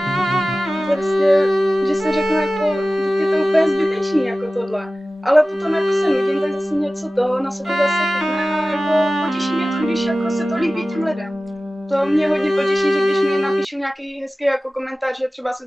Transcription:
0.00 5.28 G3 soft
0.00 0.69 F4 medium
0.68 0.95 D#4 medium
0.94 2.02 G4 loud
2.02 2.58 A4 loud
2.57 4.87 G4 loud
5.43 13.65 G3 soft
5.43 7.06 G4 loud
7.66 8.22 F4 medium
8.21 8.69 D#4 medium
8.69 9.29 D4 medium
8.69 8.75 D#4 medium
9.28 9.83 C4 medium
9.81 10.59 A#3 medium
10.57 10.67 C4 medium
10.66 10.76 A#3 medium
10.74 10.84 A3 medium
10.82 10.93 A#3 medium
11.98 13.65 G4 loud

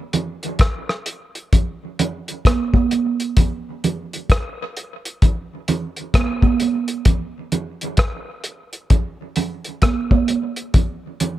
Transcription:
0.13 closed hi-hat medium
0.13 low conga medium
0.43 closed hi-hat soft
0.59 kick loud
0.59 cross-stick loud
0.59 closed hi-hat medium
0.89 cross-stick medium
1.06 closed hi-hat medium
1.35 closed hi-hat medium
1.53 kick loud
1.53 closed hi-hat medium
1.53 low conga medium
1.99 closed hi-hat medium
1.99 low conga medium
2.28 closed hi-hat soft
2.45 kick loud
2.45 cross-stick loud
2.45 closed hi-hat medium
2.45 high conga medium
2.74 kick medium
2.74 high conga medium
2.91 closed hi-hat medium
2.91 high conga medium
3.20 closed hi-hat medium
3.37 kick loud
3.37 closed hi-hat loud
3.37 low conga medium
3.84 closed hi-hat medium
3.84 low conga medium
4.13 closed hi-hat soft
4.30 kick loud
4.30 cross-stick loud
4.30 closed hi-hat medium
4.77 closed hi-hat medium
5.05 closed hi-hat medium
5.22 kick loud
5.22 closed hi-hat medium
5.22 low conga medium
5.68 closed hi-hat medium
5.68 low conga medium
5.96 closed hi-hat soft
6.14 kick loud
6.14 cross-stick loud
6.14 closed hi-hat medium
6.14 high conga medium
6.42 kick medium
6.42 high conga medium
6.60 closed hi-hat medium
6.60 high conga medium
6.88 closed hi-hat medium
7.05 kick loud
7.05 closed hi-hat loud
7.05 low conga medium
7.52 closed hi-hat medium
7.52 low conga medium
7.81 closed hi-hat soft
7.97 kick loud
7.97 cross-stick loud
7.97 closed hi-hat medium
8.44 closed hi-hat medium
8.73 closed hi-hat soft
8.90 kick loud
8.90 closed hi-hat medium
8.90 low conga medium
9.36 closed hi-hat medium
9.36 low conga medium
9.65 closed hi-hat soft
9.82 kick loud
9.82 cross-stick loud
9.82 closed hi-hat medium
9.82 high conga medium
10.11 kick medium
10.11 high conga medium
10.28 closed hi-hat medium
10.28 high conga medium
10.56 closed hi-hat medium
10.74 kick loud
10.74 closed hi-hat loud
10.74 low conga medium
11.20 closed hi-hat medium
11.20 low conga medium

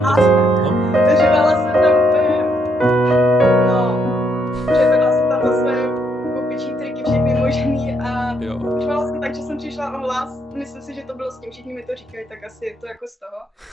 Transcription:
0.00 2.79 G#2 soft
0.17 1.00 F#3 soft
0.17 0.90 G#4 medium
0.17 0.94 C5 medium
0.70 1.53 A#3 soft
0.94 1.19 C5 soft
0.94 1.21 D#5 medium
1.20 2.07 D#4 soft
1.20 1.70 C#5 medium
1.20 1.73 F5 medium
1.74 2.61 F#4 soft
1.74 2.79 C5 soft
1.74 2.83 D#5 medium
2.29 2.83 D#4 soft
2.80 7.02 B2 soft
2.80 3.09 F#4 soft
2.80 3.10 B4 medium
3.10 3.39 B4 soft
3.10 3.41 D#5 medium
3.40 4.43 F#3 soft
3.40 4.66 A#4 soft
3.40 4.69 C#5 medium
4.05 5.14 B3 soft
4.68 5.91 D#4 soft
4.68 5.39 B4 soft
4.68 5.42 D#5 medium
5.41 6.75 B3 soft
5.41 7.02 F#4 soft
5.41 7.05 A#4 soft
6.24 7.06 D#4 soft
7.04 10.48 D#2 soft
7.04 10.48 A#2 soft
7.04 8.65 D#5 soft
8.62 12.03 F#4 soft
8.62 12.05 A#4 soft
8.67 12.07 D#5 soft

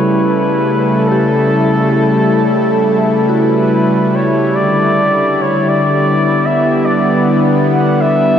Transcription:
0.00 4.57 C#3 medium
0.00 8.38 G3 medium
0.00 4.55 A3 medium
0.00 0.42 B3 medium
0.00 8.38 E4 medium
0.00 6.80 A4 medium
0.00 0.40 B4 medium
0.00 1.10 B4 medium
1.08 5.25 G4 medium
1.08 3.13 A4 loud
3.29 7.42 F#4 medium
3.39 4.17 B4 medium
4.16 4.57 C#5 medium
4.56 8.38 D3 medium
4.56 5.43 D5 loud
5.41 5.70 C#5 medium
5.69 6.47 D5 loud
5.92 8.38 B3 medium
6.46 6.87 E5 loud
6.86 7.46 D5 loud
7.68 8.38 B4 medium
7.73 8.02 F#5 medium
8.01 8.38 E5 loud

